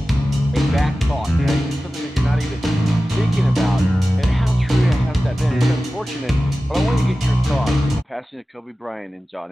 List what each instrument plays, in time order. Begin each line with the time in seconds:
0.09 picked electric bass C#2, kick, closed hi-hat
0.32 closed hi-hat
0.55 picked electric bass C#2, snare, closed hi-hat
0.68 picked electric bass E2
0.78 picked electric bass C#2, kick, closed hi-hat
1.01 picked electric bass C#2, kick, closed hi-hat
1.24 picked electric bass E2, closed hi-hat
1.39 picked electric bass C#3
1.48 snare, closed hi-hat
1.71 closed hi-hat
1.94 snare, closed hi-hat
2.16 picked electric bass B1, kick, closed hi-hat
2.40 snare, closed hi-hat
2.63 picked electric bass A1, snare, closed hi-hat
2.76 picked electric bass A1
2.86 picked electric bass A1, snare, closed hi-hat
3.10 picked electric bass A1, snare, closed hi-hat
3.32 picked electric bass B1, closed hi-hat
3.56 picked electric bass B1, snare, closed hi-hat
3.78 picked electric bass F#2, closed hi-hat
4.02 closed hi-hat
4.23 picked electric bass B1, kick, closed hi-hat
4.47 closed hi-hat
4.69 picked electric bass B1, snare, closed hi-hat
4.83 picked electric bass B1
4.92 picked electric bass B1, kick, closed hi-hat
5.15 picked electric bass B1, kick, closed hi-hat
5.38 picked electric bass B1, closed hi-hat
5.51 picked electric bass B2
5.61 snare, closed hi-hat
5.84 closed hi-hat
6.07 snare, closed hi-hat
6.29 picked electric bass C#2, kick, closed hi-hat
6.52 closed hi-hat
6.74 picked electric bass B1, snare, closed hi-hat
6.88 picked electric bass B1
6.97 picked electric bass B1, closed hi-hat
7.21 picked electric bass B1, closed hi-hat
7.44 picked electric bass C#2, snare, closed hi-hat
7.66 picked electric bass C#2, snare, closed hi-hat
7.90 picked electric bass G#1, closed hi-hat